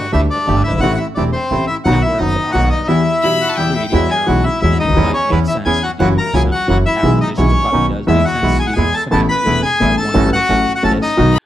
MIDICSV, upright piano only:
0, 0, Header, 1, 2, 480
1, 0, Start_track
1, 0, Key_signature, 1, "minor"
1, 0, Tempo, 345622
1, 1133, Time_signature, 3, 2, 24, 8
1, 5454, Key_signature, 4, "major"
1, 15807, End_track
2, 0, Start_track
2, 0, Title_t, "Upright piano"
2, 0, Program_c, 0, 0
2, 171, Note_on_c, 0, 55, 36
2, 172, Note_on_c, 0, 50, 47
2, 173, Note_on_c, 0, 38, 43
2, 174, Note_on_c, 0, 57, 37
2, 180, Note_on_c, 0, 67, 42
2, 374, Note_off_c, 0, 50, 0
2, 374, Note_off_c, 0, 55, 0
2, 375, Note_off_c, 0, 38, 0
2, 375, Note_off_c, 0, 57, 0
2, 378, Note_off_c, 0, 67, 0
2, 656, Note_on_c, 0, 43, 47
2, 656, Note_on_c, 0, 50, 40
2, 656, Note_on_c, 0, 55, 36
2, 662, Note_on_c, 0, 57, 39
2, 663, Note_on_c, 0, 31, 41
2, 664, Note_on_c, 0, 67, 41
2, 856, Note_off_c, 0, 43, 0
2, 856, Note_off_c, 0, 50, 0
2, 856, Note_off_c, 0, 55, 0
2, 860, Note_off_c, 0, 31, 0
2, 860, Note_off_c, 0, 57, 0
2, 860, Note_off_c, 0, 67, 0
2, 961, Note_on_c, 0, 30, 45
2, 1017, Note_off_c, 0, 30, 0
2, 1022, Note_on_c, 0, 31, 56
2, 1078, Note_off_c, 0, 31, 0
2, 1086, Note_on_c, 0, 32, 64
2, 1140, Note_off_c, 0, 32, 0
2, 1147, Note_on_c, 0, 48, 60
2, 1148, Note_on_c, 0, 52, 51
2, 1151, Note_on_c, 0, 45, 71
2, 1151, Note_on_c, 0, 57, 53
2, 1152, Note_on_c, 0, 64, 66
2, 1155, Note_on_c, 0, 33, 71
2, 1342, Note_off_c, 0, 48, 0
2, 1342, Note_off_c, 0, 52, 0
2, 1344, Note_off_c, 0, 45, 0
2, 1344, Note_off_c, 0, 57, 0
2, 1344, Note_off_c, 0, 64, 0
2, 1345, Note_off_c, 0, 33, 0
2, 1620, Note_on_c, 0, 48, 42
2, 1621, Note_on_c, 0, 28, 50
2, 1625, Note_on_c, 0, 52, 40
2, 1626, Note_on_c, 0, 40, 45
2, 1628, Note_on_c, 0, 57, 40
2, 1630, Note_on_c, 0, 64, 51
2, 1818, Note_off_c, 0, 28, 0
2, 1818, Note_off_c, 0, 48, 0
2, 1820, Note_off_c, 0, 52, 0
2, 1821, Note_off_c, 0, 40, 0
2, 1822, Note_off_c, 0, 57, 0
2, 1823, Note_off_c, 0, 64, 0
2, 2108, Note_on_c, 0, 48, 37
2, 2109, Note_on_c, 0, 52, 34
2, 2112, Note_on_c, 0, 45, 48
2, 2114, Note_on_c, 0, 33, 47
2, 2115, Note_on_c, 0, 64, 50
2, 2118, Note_on_c, 0, 57, 41
2, 2302, Note_off_c, 0, 48, 0
2, 2302, Note_off_c, 0, 52, 0
2, 2304, Note_off_c, 0, 45, 0
2, 2305, Note_off_c, 0, 33, 0
2, 2305, Note_off_c, 0, 64, 0
2, 2307, Note_off_c, 0, 57, 0
2, 2572, Note_on_c, 0, 51, 57
2, 2573, Note_on_c, 0, 54, 59
2, 2575, Note_on_c, 0, 47, 70
2, 2577, Note_on_c, 0, 59, 60
2, 2580, Note_on_c, 0, 35, 69
2, 2580, Note_on_c, 0, 66, 68
2, 2772, Note_off_c, 0, 51, 0
2, 2772, Note_off_c, 0, 54, 0
2, 2773, Note_off_c, 0, 47, 0
2, 2774, Note_off_c, 0, 59, 0
2, 2776, Note_off_c, 0, 35, 0
2, 2776, Note_off_c, 0, 66, 0
2, 3044, Note_on_c, 0, 51, 46
2, 3045, Note_on_c, 0, 54, 41
2, 3047, Note_on_c, 0, 42, 46
2, 3048, Note_on_c, 0, 30, 50
2, 3051, Note_on_c, 0, 59, 37
2, 3052, Note_on_c, 0, 66, 46
2, 3246, Note_off_c, 0, 51, 0
2, 3247, Note_off_c, 0, 54, 0
2, 3248, Note_off_c, 0, 42, 0
2, 3249, Note_off_c, 0, 30, 0
2, 3250, Note_off_c, 0, 59, 0
2, 3250, Note_off_c, 0, 66, 0
2, 3517, Note_on_c, 0, 47, 53
2, 3519, Note_on_c, 0, 35, 48
2, 3519, Note_on_c, 0, 54, 35
2, 3519, Note_on_c, 0, 59, 36
2, 3520, Note_on_c, 0, 51, 42
2, 3521, Note_on_c, 0, 66, 51
2, 3723, Note_off_c, 0, 47, 0
2, 3724, Note_off_c, 0, 35, 0
2, 3724, Note_off_c, 0, 59, 0
2, 3725, Note_off_c, 0, 51, 0
2, 3725, Note_off_c, 0, 54, 0
2, 3725, Note_off_c, 0, 66, 0
2, 4001, Note_on_c, 0, 55, 61
2, 4003, Note_on_c, 0, 52, 76
2, 4007, Note_on_c, 0, 40, 73
2, 4007, Note_on_c, 0, 59, 54
2, 4010, Note_on_c, 0, 67, 66
2, 4205, Note_off_c, 0, 55, 0
2, 4208, Note_off_c, 0, 40, 0
2, 4208, Note_off_c, 0, 59, 0
2, 4209, Note_off_c, 0, 52, 0
2, 4210, Note_off_c, 0, 67, 0
2, 4490, Note_on_c, 0, 52, 43
2, 4495, Note_on_c, 0, 47, 50
2, 4495, Note_on_c, 0, 55, 36
2, 4495, Note_on_c, 0, 67, 51
2, 4496, Note_on_c, 0, 59, 38
2, 4497, Note_on_c, 0, 35, 45
2, 4691, Note_off_c, 0, 52, 0
2, 4693, Note_off_c, 0, 47, 0
2, 4693, Note_off_c, 0, 55, 0
2, 4693, Note_off_c, 0, 67, 0
2, 4694, Note_off_c, 0, 35, 0
2, 4694, Note_off_c, 0, 59, 0
2, 4961, Note_on_c, 0, 52, 47
2, 4962, Note_on_c, 0, 55, 35
2, 4964, Note_on_c, 0, 40, 44
2, 4968, Note_on_c, 0, 59, 37
2, 4975, Note_on_c, 0, 67, 43
2, 5170, Note_off_c, 0, 55, 0
2, 5171, Note_off_c, 0, 40, 0
2, 5173, Note_off_c, 0, 59, 0
2, 5174, Note_off_c, 0, 52, 0
2, 5176, Note_off_c, 0, 67, 0
2, 5445, Note_on_c, 0, 52, 72
2, 5450, Note_on_c, 0, 56, 56
2, 5453, Note_on_c, 0, 40, 66
2, 5453, Note_on_c, 0, 59, 60
2, 5455, Note_on_c, 0, 66, 71
2, 5656, Note_off_c, 0, 56, 0
2, 5657, Note_off_c, 0, 40, 0
2, 5657, Note_off_c, 0, 59, 0
2, 5658, Note_off_c, 0, 66, 0
2, 5659, Note_off_c, 0, 52, 0
2, 5919, Note_on_c, 0, 52, 46
2, 5923, Note_on_c, 0, 35, 53
2, 5925, Note_on_c, 0, 56, 42
2, 5927, Note_on_c, 0, 47, 51
2, 5929, Note_on_c, 0, 59, 39
2, 5934, Note_on_c, 0, 66, 51
2, 6131, Note_off_c, 0, 52, 0
2, 6133, Note_off_c, 0, 35, 0
2, 6134, Note_off_c, 0, 56, 0
2, 6135, Note_off_c, 0, 47, 0
2, 6136, Note_off_c, 0, 59, 0
2, 6138, Note_off_c, 0, 66, 0
2, 6410, Note_on_c, 0, 52, 50
2, 6412, Note_on_c, 0, 56, 41
2, 6414, Note_on_c, 0, 40, 46
2, 6414, Note_on_c, 0, 59, 42
2, 6416, Note_on_c, 0, 66, 48
2, 6617, Note_off_c, 0, 52, 0
2, 6617, Note_off_c, 0, 56, 0
2, 6618, Note_off_c, 0, 40, 0
2, 6618, Note_off_c, 0, 59, 0
2, 6619, Note_off_c, 0, 66, 0
2, 6715, Note_on_c, 0, 37, 47
2, 6776, Note_off_c, 0, 37, 0
2, 6778, Note_on_c, 0, 38, 56
2, 6837, Note_off_c, 0, 38, 0
2, 6839, Note_on_c, 0, 39, 72
2, 6894, Note_on_c, 0, 40, 83
2, 6894, Note_on_c, 0, 52, 79
2, 6894, Note_on_c, 0, 59, 61
2, 6895, Note_on_c, 0, 61, 60
2, 6898, Note_off_c, 0, 39, 0
2, 6899, Note_on_c, 0, 68, 70
2, 7095, Note_off_c, 0, 40, 0
2, 7095, Note_off_c, 0, 52, 0
2, 7095, Note_off_c, 0, 59, 0
2, 7096, Note_off_c, 0, 61, 0
2, 7098, Note_off_c, 0, 68, 0
2, 7360, Note_on_c, 0, 52, 53
2, 7364, Note_on_c, 0, 40, 53
2, 7365, Note_on_c, 0, 59, 37
2, 7365, Note_on_c, 0, 61, 42
2, 7370, Note_on_c, 0, 68, 47
2, 7569, Note_off_c, 0, 40, 0
2, 7570, Note_off_c, 0, 52, 0
2, 7570, Note_off_c, 0, 59, 0
2, 7570, Note_off_c, 0, 61, 0
2, 7572, Note_off_c, 0, 68, 0
2, 7856, Note_on_c, 0, 40, 53
2, 7857, Note_on_c, 0, 68, 48
2, 7858, Note_on_c, 0, 52, 53
2, 7860, Note_on_c, 0, 59, 41
2, 7863, Note_on_c, 0, 61, 40
2, 8055, Note_off_c, 0, 40, 0
2, 8055, Note_off_c, 0, 52, 0
2, 8055, Note_off_c, 0, 68, 0
2, 8057, Note_off_c, 0, 59, 0
2, 8058, Note_off_c, 0, 61, 0
2, 8329, Note_on_c, 0, 52, 66
2, 8332, Note_on_c, 0, 58, 58
2, 8332, Note_on_c, 0, 61, 61
2, 8333, Note_on_c, 0, 54, 75
2, 8335, Note_on_c, 0, 42, 81
2, 8339, Note_on_c, 0, 66, 69
2, 8530, Note_off_c, 0, 52, 0
2, 8532, Note_off_c, 0, 54, 0
2, 8532, Note_off_c, 0, 58, 0
2, 8532, Note_off_c, 0, 61, 0
2, 8533, Note_off_c, 0, 42, 0
2, 8535, Note_off_c, 0, 66, 0
2, 8796, Note_on_c, 0, 52, 46
2, 8802, Note_on_c, 0, 49, 58
2, 8803, Note_on_c, 0, 58, 41
2, 8807, Note_on_c, 0, 37, 53
2, 8809, Note_on_c, 0, 61, 42
2, 8812, Note_on_c, 0, 66, 52
2, 9004, Note_off_c, 0, 52, 0
2, 9007, Note_off_c, 0, 49, 0
2, 9007, Note_off_c, 0, 58, 0
2, 9009, Note_off_c, 0, 37, 0
2, 9010, Note_off_c, 0, 61, 0
2, 9012, Note_off_c, 0, 66, 0
2, 9268, Note_on_c, 0, 52, 42
2, 9275, Note_on_c, 0, 42, 54
2, 9275, Note_on_c, 0, 58, 42
2, 9275, Note_on_c, 0, 61, 40
2, 9275, Note_on_c, 0, 66, 47
2, 9277, Note_on_c, 0, 54, 53
2, 9479, Note_off_c, 0, 52, 0
2, 9482, Note_off_c, 0, 42, 0
2, 9482, Note_off_c, 0, 58, 0
2, 9482, Note_off_c, 0, 61, 0
2, 9482, Note_off_c, 0, 66, 0
2, 9484, Note_off_c, 0, 54, 0
2, 9757, Note_on_c, 0, 52, 68
2, 9764, Note_on_c, 0, 56, 59
2, 9765, Note_on_c, 0, 35, 75
2, 9765, Note_on_c, 0, 47, 79
2, 9765, Note_on_c, 0, 68, 80
2, 9766, Note_on_c, 0, 59, 58
2, 9965, Note_off_c, 0, 52, 0
2, 9969, Note_off_c, 0, 35, 0
2, 9969, Note_off_c, 0, 47, 0
2, 9969, Note_off_c, 0, 56, 0
2, 9969, Note_off_c, 0, 68, 0
2, 9970, Note_off_c, 0, 59, 0
2, 10241, Note_on_c, 0, 47, 52
2, 10242, Note_on_c, 0, 52, 50
2, 10243, Note_on_c, 0, 35, 55
2, 10245, Note_on_c, 0, 56, 43
2, 10248, Note_on_c, 0, 59, 43
2, 10249, Note_on_c, 0, 68, 51
2, 10448, Note_off_c, 0, 35, 0
2, 10448, Note_off_c, 0, 47, 0
2, 10448, Note_off_c, 0, 52, 0
2, 10449, Note_off_c, 0, 56, 0
2, 10451, Note_off_c, 0, 59, 0
2, 10451, Note_off_c, 0, 68, 0
2, 10723, Note_on_c, 0, 51, 41
2, 10725, Note_on_c, 0, 47, 45
2, 10726, Note_on_c, 0, 35, 51
2, 10727, Note_on_c, 0, 59, 40
2, 10729, Note_on_c, 0, 61, 40
2, 10729, Note_on_c, 0, 66, 47
2, 10930, Note_off_c, 0, 51, 0
2, 10931, Note_off_c, 0, 47, 0
2, 10932, Note_off_c, 0, 35, 0
2, 10932, Note_off_c, 0, 59, 0
2, 10933, Note_off_c, 0, 61, 0
2, 10933, Note_off_c, 0, 66, 0
2, 11206, Note_on_c, 0, 52, 77
2, 11207, Note_on_c, 0, 40, 83
2, 11210, Note_on_c, 0, 56, 57
2, 11210, Note_on_c, 0, 68, 71
2, 11212, Note_on_c, 0, 59, 62
2, 11413, Note_off_c, 0, 52, 0
2, 11414, Note_off_c, 0, 40, 0
2, 11415, Note_off_c, 0, 56, 0
2, 11415, Note_off_c, 0, 68, 0
2, 11416, Note_off_c, 0, 59, 0
2, 11701, Note_on_c, 0, 52, 47
2, 11702, Note_on_c, 0, 56, 43
2, 11703, Note_on_c, 0, 59, 42
2, 11705, Note_on_c, 0, 35, 53
2, 11706, Note_on_c, 0, 47, 52
2, 11708, Note_on_c, 0, 68, 49
2, 11901, Note_off_c, 0, 52, 0
2, 11902, Note_off_c, 0, 56, 0
2, 11903, Note_off_c, 0, 35, 0
2, 11903, Note_off_c, 0, 59, 0
2, 11904, Note_off_c, 0, 47, 0
2, 11905, Note_off_c, 0, 68, 0
2, 12167, Note_on_c, 0, 52, 50
2, 12175, Note_on_c, 0, 40, 51
2, 12175, Note_on_c, 0, 59, 39
2, 12176, Note_on_c, 0, 56, 39
2, 12178, Note_on_c, 0, 68, 50
2, 12379, Note_off_c, 0, 40, 0
2, 12379, Note_off_c, 0, 52, 0
2, 12379, Note_off_c, 0, 59, 0
2, 12380, Note_off_c, 0, 56, 0
2, 12381, Note_off_c, 0, 68, 0
2, 12648, Note_on_c, 0, 52, 63
2, 12655, Note_on_c, 0, 45, 75
2, 12655, Note_on_c, 0, 59, 60
2, 12656, Note_on_c, 0, 33, 85
2, 12656, Note_on_c, 0, 57, 60
2, 12659, Note_on_c, 0, 69, 69
2, 12857, Note_off_c, 0, 52, 0
2, 12861, Note_off_c, 0, 33, 0
2, 12861, Note_off_c, 0, 45, 0
2, 12861, Note_off_c, 0, 57, 0
2, 12861, Note_off_c, 0, 59, 0
2, 12863, Note_off_c, 0, 69, 0
2, 13133, Note_on_c, 0, 57, 38
2, 13134, Note_on_c, 0, 40, 56
2, 13134, Note_on_c, 0, 52, 49
2, 13135, Note_on_c, 0, 28, 54
2, 13142, Note_on_c, 0, 59, 42
2, 13144, Note_on_c, 0, 69, 51
2, 13339, Note_off_c, 0, 57, 0
2, 13340, Note_off_c, 0, 40, 0
2, 13340, Note_off_c, 0, 52, 0
2, 13341, Note_off_c, 0, 28, 0
2, 13344, Note_off_c, 0, 59, 0
2, 13345, Note_off_c, 0, 69, 0
2, 13610, Note_on_c, 0, 52, 46
2, 13613, Note_on_c, 0, 45, 49
2, 13613, Note_on_c, 0, 59, 42
2, 13615, Note_on_c, 0, 33, 54
2, 13616, Note_on_c, 0, 57, 45
2, 13616, Note_on_c, 0, 69, 50
2, 13816, Note_off_c, 0, 52, 0
2, 13817, Note_off_c, 0, 59, 0
2, 13818, Note_off_c, 0, 33, 0
2, 13818, Note_off_c, 0, 45, 0
2, 13819, Note_off_c, 0, 57, 0
2, 13819, Note_off_c, 0, 69, 0
2, 14081, Note_on_c, 0, 57, 63
2, 14082, Note_on_c, 0, 54, 70
2, 14084, Note_on_c, 0, 33, 82
2, 14086, Note_on_c, 0, 69, 72
2, 14088, Note_on_c, 0, 61, 67
2, 14089, Note_on_c, 0, 45, 82
2, 14288, Note_off_c, 0, 54, 0
2, 14288, Note_off_c, 0, 57, 0
2, 14289, Note_off_c, 0, 33, 0
2, 14291, Note_off_c, 0, 61, 0
2, 14291, Note_off_c, 0, 69, 0
2, 14292, Note_off_c, 0, 45, 0
2, 14572, Note_on_c, 0, 54, 53
2, 14574, Note_on_c, 0, 45, 57
2, 14576, Note_on_c, 0, 33, 61
2, 14576, Note_on_c, 0, 61, 48
2, 14579, Note_on_c, 0, 57, 45
2, 14585, Note_on_c, 0, 69, 54
2, 14771, Note_off_c, 0, 54, 0
2, 14772, Note_off_c, 0, 45, 0
2, 14773, Note_off_c, 0, 33, 0
2, 14773, Note_off_c, 0, 61, 0
2, 14775, Note_off_c, 0, 57, 0
2, 14778, Note_off_c, 0, 69, 0
2, 15037, Note_on_c, 0, 33, 57
2, 15038, Note_on_c, 0, 54, 44
2, 15039, Note_on_c, 0, 57, 45
2, 15043, Note_on_c, 0, 45, 57
2, 15044, Note_on_c, 0, 69, 54
2, 15047, Note_on_c, 0, 61, 43
2, 15245, Note_off_c, 0, 33, 0
2, 15245, Note_off_c, 0, 54, 0
2, 15246, Note_off_c, 0, 57, 0
2, 15248, Note_off_c, 0, 45, 0
2, 15248, Note_off_c, 0, 69, 0
2, 15250, Note_off_c, 0, 61, 0
2, 15517, Note_on_c, 0, 54, 63
2, 15518, Note_on_c, 0, 51, 73
2, 15520, Note_on_c, 0, 35, 89
2, 15520, Note_on_c, 0, 59, 62
2, 15521, Note_on_c, 0, 47, 78
2, 15524, Note_on_c, 0, 66, 75
2, 15724, Note_off_c, 0, 54, 0
2, 15725, Note_off_c, 0, 35, 0
2, 15725, Note_off_c, 0, 51, 0
2, 15726, Note_off_c, 0, 47, 0
2, 15726, Note_off_c, 0, 59, 0
2, 15728, Note_off_c, 0, 66, 0
2, 15807, End_track
0, 0, End_of_file